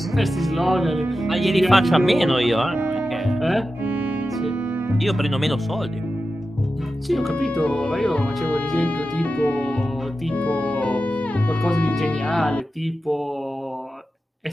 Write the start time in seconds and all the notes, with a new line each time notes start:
Already playing: A1 E3 A3 C#4 E4
0.13 C#2 C#4
0.65 B3
1.17 G#3 C#4 E4
1.68 B1 B3
2.20 B3 C#4
2.72 C#4 D#4
3.24 B1
3.78 G#3 C#4
4.32 B3 E4
4.89 A1 F#3
5.46 E3 A3
6.02 C#4 E4
6.57 C#2
7.11 B3 C#4 E4 C#5
7.65 B3 C#4 E4 B4
8.17 B1 G#4
8.70 B3 C#4 D#4
9.24 B3 C#4 D#4 F#4
9.76 B1
10.30 G#3 B3 E4 C#5
10.82 G#3 B3 E4 B4
11.34 A1 F#4
11.87 A3 C#4 E4
12.38 A3 C#4 E4